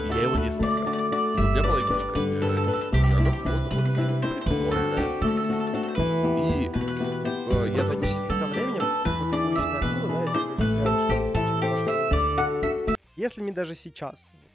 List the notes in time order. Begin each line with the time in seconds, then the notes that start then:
Already playing: D2 D3 B4
0.09 A3 D4 F#4 A4
0.34 D2 A3 D4 F#4 B4
0.59 D3 A3 D5
0.71 D5
0.77 D5
0.86 A3 D4 F#4 D5
0.93 D5
0.98 D5
1.12 A3 D4 F#4 D5
1.37 G1 G3 E5
1.64 D4 G4 B4 D5
1.71 D5
1.80 D5
1.87 G1 D4 G4 B4 D5
1.94 D5
2.00 D5
2.15 G2 D3 B4
2.42 D4 G4 A4 B4
2.49 A4
2.57 A4
2.64 D4 G4 A4 B4
2.73 A4
2.81 A4
2.92 C2 C3 G4
3.03 G4
3.10 G4
3.17 C4 D4 E4 G4
3.25 G4
3.33 G4
3.45 C2 C4 D4 E4 B4
3.71 C3 G3 B4
3.78 B4
3.85 B4
3.95 C4 D4 E4 B4
4.01 B4
4.09 B4
4.22 C4 D4 E4 C5
4.41 C5
4.46 D2 B4
4.50 D3
4.71 C4 D4 A4
4.76 F#4
4.97 D2 C4 D4 F#4 G4
5.21 D3 A3 A4
5.28 A4
5.37 A4
5.44 A4
5.49 C4 D4 F#4 A4
5.60 A4
5.67 A4
5.73 C4 D4 F#4 A4
5.83 A4
5.88 C5
5.95 E2 B4
5.99 E3
6.23 B3 E4 G4
6.49 E2 B3 E4 G4
6.74 B2 E3 B4
6.81 B4
6.88 B4
6.97 B3 E4 B4
7.01 G4 B4
7.12 B4
7.24 B3 E4 G4 C5
7.50 G2 G3 B4
7.77 D4 G4 A4 B4
8.02 G2 D4 G4 B4
8.29 D3 G3 A4
8.53 D4 G4 B4
8.80 D4 G4 A4 B4
9.05 E2 E3 B4
9.32 D4 E4 G#4 D5
9.55 E2 D4 E4 G#4 E5
9.81 B2 E3 B4
10.09 D4 E4 G#4
10.27 D5
10.34 D4 E4 G#4 C5
10.58 A1 A3 B4
10.85 G4 A4 C5
11.09 A1 G4 A4 C5
11.34 A2 E3 A4
11.62 G4 A4 C5
11.86 G4 A4 C5 E5
12.11 D2 D3 D5
12.37 D4 F#4 A4 F#5
12.62 D2 D4 F#4 A4 E5
12.87 D3 A3 E5